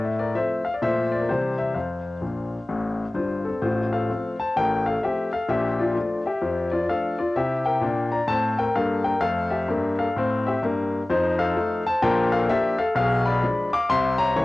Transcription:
0.00 0.29 A2 medium
0.05 0.19 E5 medium
0.19 0.35 A#4 medium
0.19 0.36 D5 medium
0.35 0.61 F3 soft
0.35 0.61 A3 soft
0.35 0.61 C4 soft
0.35 0.64 C5 medium
0.35 0.65 E5 medium
0.65 0.73 F5 medium
0.74 0.82 D5 medium
0.82 1.22 A#2 medium
0.82 1.08 F3 soft
0.82 1.08 A3 soft
0.82 1.09 F4 soft
0.82 1.10 C5 medium
0.82 1.12 E5 loud
1.12 1.20 D5 medium
1.21 1.29 A#4 soft
1.29 1.68 C3 medium
1.29 1.54 E3 soft
1.29 1.55 G3 soft
1.29 1.55 C4 soft
1.29 1.57 G4 medium
1.29 1.58 C5 medium
1.58 1.75 C5 medium
1.58 1.75 E5 medium
1.74 2.14 F2 medium
1.74 3.13 C5 medium
1.74 3.45 F5 medium
2.21 2.56 A#1 soft
2.21 2.57 A#2 soft
2.69 3.04 A1 medium
2.69 3.04 A2 medium
3.14 3.50 G1 soft
3.14 3.50 G2 medium
3.14 3.43 F4 medium
3.14 3.45 C5 medium
3.45 3.61 C4 soft
3.45 3.62 A4 medium
3.61 4.01 A1 medium
3.61 4.02 A2 medium
3.61 3.90 F4 medium
3.61 3.91 C5 medium
3.93 4.36 A4 medium
3.93 4.39 F5 medium
4.09 4.35 F3 soft
4.09 4.35 A3 soft
4.09 4.35 C4 soft
4.40 4.55 C5 medium
4.40 4.56 A5 medium
4.56 4.95 A1 medium
4.56 4.96 A2 medium
4.56 4.84 A#4 medium
4.56 4.86 G5 loud
4.86 5.02 A4 medium
4.86 5.03 F5 medium
5.03 5.28 F3 soft
5.03 5.29 A3 soft
5.03 5.29 C4 soft
5.03 5.31 G4 medium
5.03 5.32 E5 medium
5.33 5.49 A4 medium
5.33 5.49 F5 medium
5.49 5.88 A#1 medium
5.49 5.88 A#2 medium
5.49 5.77 G4 medium
5.49 5.78 E5 medium
5.79 6.23 F4 medium
5.79 6.25 D5 medium
5.95 6.21 F3 soft
5.95 6.21 A3 soft
5.95 6.22 D4 soft
6.26 6.69 G4 medium
6.26 6.72 E5 medium
6.42 6.81 F2 medium
6.42 6.82 F3 medium
6.72 6.88 F4 medium
6.72 6.89 D5 medium
6.89 7.14 F3 soft
6.89 7.15 A3 soft
6.89 7.15 D4 medium
6.89 7.17 A4 medium
6.89 7.19 F5 medium
7.19 7.35 F4 medium
7.19 7.35 D5 medium
7.36 7.73 C3 medium
7.36 7.74 E4 medium
7.36 7.64 G4 medium
7.36 7.65 E5 medium
7.65 8.09 A#4 medium
7.65 8.12 G5 medium
7.81 8.19 A#2 medium
7.81 8.20 D4 medium
8.12 8.28 D5 medium
8.12 8.29 A#5 medium
8.27 8.65 A2 medium
8.27 8.67 C4 medium
8.27 8.57 C5 medium
8.27 8.58 A5 loud
8.59 8.75 A#4 medium
8.59 8.76 G5 medium
8.75 9.13 G2 medium
8.75 9.14 A#3 medium
8.75 9.04 A4 medium
8.75 9.05 F5 medium
9.04 9.21 A#4 medium
9.04 9.22 G5 medium
9.21 9.59 F2 medium
9.21 9.60 A3 medium
9.21 9.49 A4 medium
9.21 9.51 F5 loud
9.50 9.95 G4 medium
9.50 9.98 E5 medium
9.68 10.06 G2 medium
9.68 10.07 A#3 medium
9.99 10.43 A4 medium
9.99 10.45 F5 medium
10.16 10.53 A2 medium
10.16 10.54 C4 medium
10.46 10.62 G4 medium
10.46 10.63 E5 medium
10.62 11.00 G2 medium
10.62 11.01 A#3 medium
11.10 11.49 F2 medium
11.10 11.49 F3 medium
11.10 11.38 D#4 medium
11.10 11.39 C5 medium
11.39 11.83 A4 medium
11.39 11.85 F5 loud
11.57 11.82 F3 soft
11.57 11.82 A3 medium
11.57 11.83 D#4 medium
11.87 12.03 C5 medium
11.87 12.03 A5 loud
12.02 12.42 A#1 medium
12.02 12.42 A#2 loud
12.02 12.31 A#4 loud
12.02 12.32 G5 loud
12.32 12.49 A4 medium
12.32 12.49 F5 loud
12.49 12.75 F3 medium
12.49 12.75 A#3 medium
12.49 12.76 D4 medium
12.49 12.78 G4 medium
12.49 12.79 E5 loud
12.79 12.95 A4 medium
12.79 12.94 F5 medium
12.95 13.35 B1 medium
12.95 13.35 B2 medium
12.95 13.24 G#4 medium
12.95 13.25 F5 loud
13.26 13.70 D5 medium
13.26 13.72 B5 loud
13.43 13.68 F3 soft
13.43 13.69 G#3 medium
13.43 13.69 D4 medium
13.73 13.89 F5 medium
13.73 13.90 D6 loud
13.89 14.29 C2 medium
13.89 14.29 C3 medium
13.89 14.17 E5 medium
13.89 14.19 C6 loud
14.18 14.35 C#5 medium
14.18 14.36 A#5 loud
14.36 14.44 E3 medium
14.36 14.44 A#3 medium
14.36 14.44 C#4 medium
14.36 14.44 E4 medium
14.36 14.44 C#5 loud

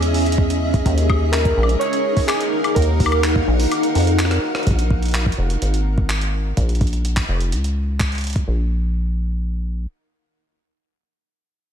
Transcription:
0.00 0.82 E2 medium
0.00 1.61 C#4 medium
0.00 1.82 G#4 medium
0.00 2.36 D#5 medium
0.00 0.86 E5 medium
0.00 closed hi-hat medium
0.14 open hi-hat medium
0.26 closed hi-hat soft
0.32 closed hi-hat medium
0.38 kick loud
0.50 closed hi-hat medium
0.74 kick loud
0.74 closed hi-hat soft
0.86 1.53 D#2 loud
0.86 4.67 D#4 medium
0.86 4.67 A#4 medium
0.86 kick loud
0.86 closed hi-hat medium
0.98 closed hi-hat medium
1.10 kick loud
1.10 high woodblock medium
1.32 1.77 A#4 loud
1.32 clap loud
1.32 closed hi-hat medium
1.45 4.67 F5 medium
1.45 kick loud
1.45 closed hi-hat medium
1.57 1.76 A#1 loud
1.63 high woodblock soft
1.69 closed hi-hat soft
1.76 2.24 C#5 loud
1.76 4.67 F#5 loud
1.81 closed hi-hat medium
1.93 closed hi-hat medium
2.17 kick loud
2.17 open hi-hat medium
2.27 2.72 G#4 medium
2.27 clap loud
2.27 closed hi-hat medium
2.27 high woodblock medium
2.41 closed hi-hat medium
2.64 closed hi-hat soft
2.64 high woodblock medium
2.75 3.44 D#2 loud
2.75 3.20 A#4 medium
2.75 kick loud
2.75 closed hi-hat medium
2.82 closed hi-hat medium
3.00 kick loud
3.00 open hi-hat medium
3.06 high woodblock medium
3.12 closed hi-hat soft
3.12 high woodblock medium
3.24 clap loud
3.24 closed hi-hat medium
3.36 kick loud
3.48 3.67 A#1 loud
3.60 open hi-hat medium
3.71 closed hi-hat medium
3.71 high woodblock soft
3.83 closed hi-hat medium
3.95 4.39 F2 loud
3.95 open hi-hat medium
3.98 open hi-hat medium
4.00 open hi-hat soft
4.02 open hi-hat soft
4.05 closed hi-hat soft
4.05 open hi-hat soft
4.19 clap loud
4.19 closed hi-hat medium
4.25 cross-stick medium
4.31 cross-stick medium
4.31 closed hi-hat medium
4.55 cross-stick medium
4.55 closed hi-hat soft
4.63 5.34 A#1 loud
4.63 kick loud
4.63 closed hi-hat soft
4.67 kick medium
4.67 closed hi-hat medium
4.71 closed hi-hat soft
4.79 closed hi-hat medium
4.91 kick loud
5.02 closed hi-hat soft
5.05 closed hi-hat soft
5.08 closed hi-hat soft
5.11 clap loud
5.11 closed hi-hat soft
5.14 closed hi-hat medium
5.17 closed hi-hat soft
5.23 kick loud
5.23 closed hi-hat soft
5.32 closed hi-hat medium
5.38 5.57 F1 loud
5.50 closed hi-hat soft
5.62 6.53 G#1 medium
5.62 closed hi-hat medium
5.74 closed hi-hat medium
5.98 kick loud
6.10 clap loud
6.10 closed hi-hat medium
6.21 closed hi-hat medium
6.57 7.25 A#1 loud
6.57 kick loud
6.57 closed hi-hat medium
6.69 closed hi-hat soft
6.75 closed hi-hat soft
6.81 kick loud
6.81 closed hi-hat soft
6.87 closed hi-hat soft
6.93 closed hi-hat soft
7.05 closed hi-hat medium
7.17 kick loud
7.17 clap loud
7.17 closed hi-hat medium
7.29 7.54 F1 loud
7.40 closed hi-hat soft
7.52 8.44 C#2 medium
7.52 closed hi-hat medium
7.64 closed hi-hat medium
8.00 kick loud
8.00 clap loud
8.00 closed hi-hat medium
8.12 closed hi-hat soft
8.15 closed hi-hat soft
8.18 closed hi-hat soft
8.21 closed hi-hat soft
8.24 closed hi-hat soft
8.27 closed hi-hat soft
8.30 closed hi-hat soft
8.33 kick loud
8.33 closed hi-hat soft
8.36 closed hi-hat soft
8.48 9.87 A#1 loud

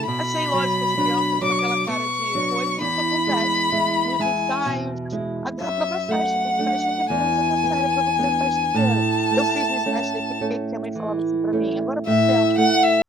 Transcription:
0.06 2.77 B2 medium
0.06 1.40 B5 medium
0.54 0.96 F#3 soft
0.97 1.39 F#3 soft
0.97 1.39 D4 soft
1.42 1.84 F#3 soft
1.42 1.84 D4 soft
1.42 1.53 D6 medium
1.52 1.60 C#6 medium
1.59 1.89 D6 medium
1.88 2.62 B3 soft
1.88 2.80 C#6 medium
2.35 2.77 F#3 soft
2.35 2.77 D4 soft
2.81 5.56 E2 soft
2.81 4.23 B5 medium
3.27 3.71 G#3 soft
3.72 4.15 G#3 soft
3.72 4.15 E4 soft
4.19 4.62 G#3 soft
4.19 4.62 E4 soft
4.19 4.67 G#5 medium
4.66 5.41 B2 soft
5.12 5.56 G#3 soft
5.12 5.56 E4 soft
5.61 7.06 F#2 soft
5.61 6.12 E5 medium
6.09 6.58 A3 soft
6.09 7.09 F#5 soft
6.59 7.06 A3 soft
6.59 7.06 D4 soft
7.10 8.71 E2 medium
7.10 8.78 G#5 medium
7.64 8.18 B3 soft
8.19 8.71 B3 soft
8.19 8.72 D4 soft
8.74 12.02 A2 soft
8.74 10.41 A5 medium
9.31 9.85 A3 soft
9.86 10.36 A3 soft
9.86 10.37 C#4 soft
10.41 10.92 A3 soft
10.41 10.92 C#4 soft
10.95 11.85 E3 soft
11.53 12.02 A3 soft
11.53 12.03 C#4 soft
12.06 13.02 A2 medium
12.06 12.53 E5 medium
12.58 13.02 A3 soft
12.58 12.85 F#5 medium
12.83 13.02 E5 medium

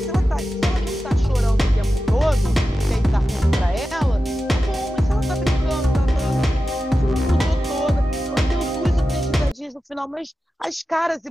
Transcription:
0.00 3.01 G3 medium
0.00 3.01 G4 medium
0.00 9.52 G4 medium
0.00 3.01 A4 medium
0.00 3.01 A#4 loud
0.00 closed hi-hat medium
0.14 kick loud
0.14 closed hi-hat medium
0.39 open hi-hat loud
0.52 closed hi-hat medium
0.63 kick loud
0.63 snare loud
0.63 closed hi-hat medium
0.76 snare soft
0.87 open hi-hat loud
1.00 closed hi-hat medium
1.11 kick loud
1.11 closed hi-hat medium
1.24 1.58 G1 loud
1.24 closed hi-hat soft
1.35 open hi-hat loud
1.49 closed hi-hat medium
1.59 1.95 G1 medium
1.59 kick loud
1.59 snare loud
1.59 closed hi-hat medium
1.84 open hi-hat loud
1.97 closed hi-hat medium
2.08 kick loud
2.08 closed hi-hat medium
2.21 2.43 G1 loud
2.21 snare soft
2.32 open hi-hat loud
2.45 2.67 A#1 loud
2.45 open hi-hat medium
2.56 kick loud
2.56 snare loud
2.56 closed hi-hat medium
2.69 2.91 G1 loud
2.80 open hi-hat loud
2.94 3.03 A#1 medium
2.94 closed hi-hat soft
3.05 3.27 C2 medium
3.05 9.52 C4 medium
3.05 9.52 C5 medium
3.05 9.52 D#5 medium
3.05 6.88 G5 loud
3.05 kick loud
3.05 closed hi-hat medium
3.29 3.40 C2 medium
3.29 open hi-hat loud
3.41 3.64 D#2 loud
3.41 9.52 D#5 medium
3.41 closed hi-hat soft
3.53 kick loud
3.53 snare loud
3.53 closed hi-hat medium
3.77 open hi-hat loud
3.90 closed hi-hat medium
4.01 kick loud
4.01 closed hi-hat medium
4.26 open hi-hat loud
4.39 closed hi-hat medium
4.50 kick loud
4.50 snare loud
4.50 closed hi-hat medium
4.63 snare soft
4.74 open hi-hat loud
4.87 closed hi-hat medium
4.98 kick loud
4.98 closed hi-hat medium
5.11 5.45 C2 loud
5.11 closed hi-hat soft
5.22 open hi-hat loud
5.36 closed hi-hat medium
5.47 5.82 C2 loud
5.47 kick loud
5.47 snare loud
5.47 closed hi-hat medium
5.71 open hi-hat loud
5.84 6.06 C2 loud
5.84 closed hi-hat medium
5.95 kick loud
5.95 closed hi-hat medium
6.08 6.42 C2 loud
6.08 snare soft
6.19 open hi-hat loud
6.32 open hi-hat medium
6.43 kick loud
6.43 snare loud
6.43 closed hi-hat medium
6.68 open hi-hat loud
6.81 closed hi-hat medium
6.92 7.14 C2 loud
6.92 9.52 F5 loud
6.92 kick loud
6.92 closed hi-hat medium
7.16 7.27 C2 loud
7.16 open hi-hat loud
7.29 7.51 D#2 loud
7.29 closed hi-hat medium
7.40 kick loud
7.40 snare loud
7.40 closed hi-hat medium
7.64 open hi-hat loud
7.78 closed hi-hat medium
7.89 kick loud
7.89 closed hi-hat medium
8.13 open hi-hat loud
8.26 closed hi-hat medium
8.37 kick loud
8.37 snare loud
8.37 closed hi-hat medium
8.50 snare soft
8.61 open hi-hat loud
8.74 closed hi-hat medium
8.85 kick loud
8.85 closed hi-hat medium
8.98 9.32 C2 loud
8.98 closed hi-hat soft
9.10 open hi-hat loud
9.23 closed hi-hat medium
9.34 9.52 C2 loud
9.34 kick loud
9.34 snare loud
9.34 closed hi-hat medium
9.47 closed hi-hat soft

